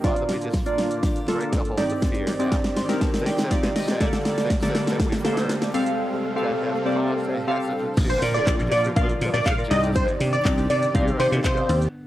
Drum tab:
CC |----------------|----------------|----------------|----------------|
HH |xxoxxxoxxxoxxxox|xxoxxxoxxxoxxxox|xxoxxxoxxxoxxxox|----------------|
SH |xxxxxxxxxxxxxxxx|xxxxxxxxxxxxxxxx|xxxxxxxxxxxxxxxx|----------------|
CP |----------------|----------------|----------------|----------------|
SD |o-o-o-o-o-o-o-o-|o-o-oooooooooooo|oooooooooooooo--|----------------|
BD |o---o---o---o---|o---o---o---o---|o---o---o-------|----------------|

CC |x---------------|----------------|
HH |x-o-x-o-x-o-x-o-|x-o-x-o-x-o-x-o-|
SH |xxxxxxxxxxxxxxxx|xxxxxxxxxxxxxxxx|
CP |----x-------x---|----x-------x---|
SD |----------------|----------------|
BD |o---o---o---o---|o---o---o---o---|